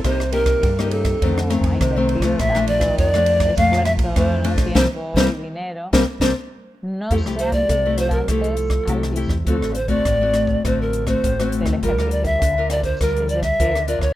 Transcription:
<<
  \new Staff \with { instrumentName = "Pan flute" } { \time 4/4 \key f \major \tempo 4 = 102 c''8 bes'4 a'4 r8 c''4 | e''8 d''8 d''4 f''8 e''8 c''4 | c''16 r8 c''16 r4 c''16 r16 c''16 r4 r16 | a'8 c''16 d''8. c''16 bes'16 a'4. r8 |
a'8 c''16 d''4~ d''16 c''16 bes'8 c''8. r8 | bes'8 d''16 e''8. d''16 c''16 bes'8 d''16 e''8. d''16 des''16 | }
  \new Staff \with { instrumentName = "Nylon-string guitar" } { \time 4/4 \key f \major << { <bes ees' g'>16 r16 <bes ees' g'>8. <bes ees' g'>8. <ees a c'>16 r16 <ees a c'>8. <ees a c'>8 <f a d'>16~ | <f a d'>16 <f a d'>4 <f a d'>8. <f a d'>4 <f a d'>8 <f a d'>8 | <g bes c'>16 r8 <g bes c'>16 r4 <g bes c'>16 r16 <g bes c'>16 r4 r16 | <a e' g'>16 <a e' g'>4 <a e' g'>8. <a e' g'>4 <a e' g'>8 <a e' g'>16 r16 |
<a c' fis'>8 r16 <a c' fis'>8 <a c' fis'>8. <a c' fis'>8. <a c' fis'>8 <a c' fis'>8. | <d' f' bes'>16 <d' f' bes'>4 <d' f' bes'>8. <d' f' bes'>8. r16 <d' f' bes'>16 r16 <d' f' bes'>16 r16 | } \\ { c4 g,4 f,4 c4 | bes,4 f,4 bes,4 f,4 | r1 | f4 c4 f4 c4 |
d4 a,4 d4 a,4 | g4 d4 g4 d4 | } >> }
  \new Staff \with { instrumentName = "Fingered electric bass" } { \clef bass \time 4/4 \key f \major c,4 g,4 f,8. f,16 c,8. c,16 | bes,,4 f,4 f,8. bes,,16 f,8. bes,,16 | c,16 r8 c,16 r4 c,16 r16 c,16 r4 r16 | f,16 c,8. c,4 c,4 c,8. e,16 |
d,16 a,,8. a,,4 a,,4 a,,8. d,16 | g,,16 d,8. d,4 d,4 d,8. d,16 | }
  \new DrumStaff \with { instrumentName = "Drums" } \drummode { \time 4/4 <bd cymr ss>16 ss16 cymr16 <bd cymr ss>16 <bd cymr>16 ss16 cymr16 <bd cymr ss>16 <bd cymr>16 ss16 <cymr ss>16 <bd cymr>16 <bd cymr ss>8 cymr16 <bd cymr ss>16 | <bd cymr ss>16 ss16 cymr16 <bd cymr ss>16 <bd cymr>16 ss16 cymr16 <bd cymr ss>16 <bd cymr>16 ss16 <cymr ss>16 <bd cymr>16 <bd cymr ss>8 cymr16 <bd cymr ss>16 | <bd sn>8. <bd sn>16 r4 <bd sn>8 <bd sn>8 r4 | <hh bd>16 ss16 hh16 <hh bd>16 <hh bd ss>8 <hh ss>16 <hh bd>16 <hh bd ss>16 hh16 hh16 <hh bd ss>16 <hh bd>16 <hh ss>16 hh16 <bd ss>16 |
<hh bd>16 ss16 hh16 <hh bd>16 <hh bd ss>8 <hh ss>16 bd16 <hh bd ss>8 hh16 <hh bd ss>16 <hh bd>16 <hh ss>16 hh16 <hh bd ss>16 | <hh bd>16 ss16 hh16 <hh bd>16 <hh bd ss>8 <hh ss>16 <hh bd>16 <hh bd ss>16 hh16 hh16 <hh bd ss>16 <hh bd>16 <hh ss>16 hh16 <bd ss>16 | }
>>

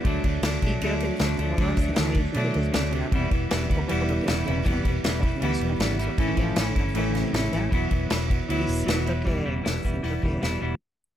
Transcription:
<<
  \new Staff \with { instrumentName = "Overdriven electric guitar" } { \time 4/4 \key e \dorian \tempo 4 = 156 <d fis a d'>8 <fis a d'>8 <d fis a d'>8 <fis a d'>8 <d fis a d'>4 <d fis a d'>8 <fis a d'>8 | <d fis a d'>8 <fis a d'>8 <d fis a d'>8 <fis a d'>8 <d fis a d'>4 <d fis a d'>8 <fis a d'>8 | <e g b e'>8 <g b e'>8 <e g b e'>8 <g b e'>8 <e g b e'>4 <e g b e'>8 <g b e'>8 | <e g b e'>8 <g b e'>8 <e g b e'>8 <g b e'>8 <e g b e'>4 <e g b e'>8 <g b e'>8 |
<a, e a cis' e'>8 <a cis' e'>8 <e a cis' e'>8 <a cis' e'>8 <a, e a cis' e'>4 <e a cis' e'>8 <a cis' e'>8 | <e fis b e'>8 <fis b e'>8 <e fis b e'>8 <fis b e'>8 <e fis b e'>4 <e fis b e'>8 <fis b e'>8 | <e g b e'>8 <e g b e'>8 <e g b e'>8 <e g b e'>8 <e g b e'>8 <e g b e'>8 <e g b e'>8 <e g b e'>8 | }
  \new Staff \with { instrumentName = "Fingered electric bass" } { \clef bass \time 4/4 \key e \dorian d,8 d,8 d,8 b,,8 d,4 d,8 d,8 | d,8 d,8 d,4 b,8 d,8 d,4 | e,,8 e,,8 e,,8 d,8 e,,4 e,,8 e,,8 | r8 e,,8 e,,4 d,8 e,,8 gis,,4 |
a,,8 a,,8 a,,8 g,,8 a,,4 a,,8 a,,8 | e,,8 e,,8 e,,4 d,8 e,,8 e,,4 | e,,8 e,,8 e,,8 e,,8 e,,8 e,,8 e,,8 e,,8 | }
  \new DrumStaff \with { instrumentName = "Drums" } \drummode { \time 4/4 <cymc bd>8 <cymc bd>8 <cymc sn>8 <cymc bd>8 cymc8 cymc8 <cymc sn>8 cymc8 | <cymc bd>8 <cymc bd>8 <cymc sn>8 <cymc bd>8 cymc8 cymc8 <cymc sn>8 cymc8 | <cymc bd>8 <cymc bd>8 <cymc sn>8 <cymc bd>8 cymc8 cymc8 <cymc sn>8 cymc8 | <cymc bd>8 <cymc bd>8 <cymc sn>8 <cymc bd>8 cymc8 cymc8 <cymc sn>8 cymc8 |
<cymc bd>8 <cymc bd>8 <cymc sn>8 <cymc bd>8 cymc8 <cymc sn>8 <cymc sn>8 cymc8 | <cymc bd>8 <cymc bd>8 <cymc sn>8 <cymc bd>8 cymc8 cymc8 <cymc sn>8 cymc8 | <hho bd>4 <hho sn>8 bd8 hho8 bd8 <hho sn>4 | }
>>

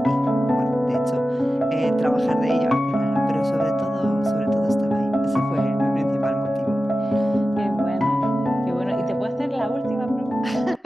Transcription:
<<
  \new Staff \with { instrumentName = "Felt piano" } { \time 6/8 \key cis \minor \tempo 4. = 45 << { r2. | cis'''8 r2 r8 | r2. | b''8 r2 r8 | } \\ { <e'' b''>16 e''16 a''16 b'16 e''16 b'16 cis'16 e''16 b'16 cis'16 a''16 e''16 | r16 e''16 gis''16 cis''16 e''16 cis''16 gis16 e''16 cis''16 gis16 gis''16 e''16 | cis'''16 e''16 gis''16 cis''16 e''16 cis''16 gis16 e''16 cis''16 gis16 gis''16 e''16 | r16 e''16 a''16 b'16 e''16 b'16 cis'16 e''16 b'16 cis'16 a''16 e''16 | } >> }
  \new Staff \with { instrumentName = "Felt piano" } { \time 6/8 \key cis \minor <cis b>16 a16 b8 r4 a16 b16 a16 b16 | cis16 gis16 cis'8 r4 gis16 cis'16 gis16 cis'16 | cis16 gis16 cis'8 r4 gis16 cis'16 gis16 cis'16 | cis16 a16 b8 r4 a16 b16 a16 b16 | }
>>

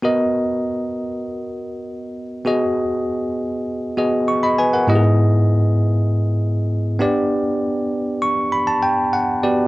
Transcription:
\new Staff \with { instrumentName = "Tine electric piano" } { \time 4/4 \key b \major \tempo 4 = 99 << { r1 | r2. cis'''16 <dis'' b''>16 <b' gis''>16 <ais' fis''>16~ | <ais' fis''>16 r2. r8. | r4. cis'''8 b''16 a''16 g''8 fis''8 d''8 | } \\ { <b fis' ais' dis''>1 | <b fis' gis' dis''>2~ <b fis' gis' dis''>8 <b fis' gis' dis''>4. | <gis, b e' g' gis' dis''>2.~ <gis, b e' g' gis' dis''>8 <b d' g' d''>8~ | <b d' g' d''>2.~ <b d' g' d''>8 <b fis' g'>8 | } >> }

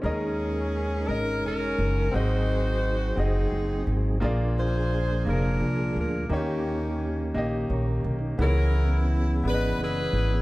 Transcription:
<<
  \new Staff \with { instrumentName = "Saxophone section" } { \time 6/8 \key dis \phrygian \tempo 4. = 57 << { gis'4. ais'8 ais'4 | bis'4. gis'4 r8 | r8 bis'4 ais'4 ais'8 | g'4 r2 |
ais'4 r8 b'8 b'4 | } \\ { cis'4. r8 cis'4 | <dis' fis'>4. <bis dis'>4. | r8 <eis' gis'>4 <d' eis'>4. | <ais cis'>4. r4. |
e'4. r8 <e' gis'>4 | } >> }
  \new Staff \with { instrumentName = "Grand piano" } { \time 6/8 \key dis \phrygian <cis' gis' ais' dis''>4 r8 <cis' gis' ais' dis''>4 r8 | <bis fis' gis' dis''>4 r8 <bis fis' gis' dis''>4 r8 | <ais eis' gis' d''>4 r8 <ais eis' gis' ais'>4 r8 | <ais dis' g' cis''>4 r8 <ais dis' g' dis''>4 r8 |
<b e' gis' cis''>4 r8 <b e' gis' d'' dis''>4 r8 | }
  \new Staff \with { instrumentName = "Grand piano" } { \clef bass \time 6/8 \key dis \phrygian dis4. r4. | gis,4. r4. | ais,4. r4. | dis4. r4. |
cis4. r4. | }
  \new Staff \with { instrumentName = "Tonewheel organ" } { \time 6/8 \key dis \phrygian << { r2. | r2. | r2. | r2 <ais' cis''>16 <g' ais'>8 <dis' g'>16~ |
<dis' g'>16 r2 r8. | } \\ { <g gis cis' dis' ais'>2. | <fis bis dis' gis'>2. | <eis ais d' gis'>2. | <dis ais cis' g'>2. |
<e b cis' gis'>2. | } >> }
  \new Staff \with { instrumentName = "Upright bass" } { \clef bass \time 6/8 \key dis \phrygian dis,4. gis,,8 e,,8 fis,,8 | gis,,4. fis,,8 fis,,8 gis,,8 | ais,,4. eis,,8 bis,,8 d,8 | dis,4. ais,,8 ais,,8 b,,8 |
cis,4. gis,,8 fis,,8 gis,,8 | }
>>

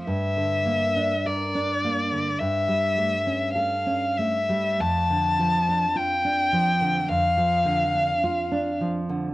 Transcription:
<<
  \new Staff \with { instrumentName = "Violin" } { \time 4/4 \key d \minor \tempo 4 = 52 e''4 d''4 e''4 f''8 e''8 | a''4 g''4 f''4. r8 | }
  \new Staff \with { instrumentName = "Nylon-string guitar" } { \clef bass \time 4/4 \key d \minor g,16 d16 bes16 d'16 bes'16 d'16 bes16 d16 g,16 g16 a16 cis'16 a'16 cis'16 a16 g16 | f,16 d16 f16 d'16 f'16 d'16 f16 d16 f,16 f16 d16 d'16 f'16 d'16 f16 d16 | }
>>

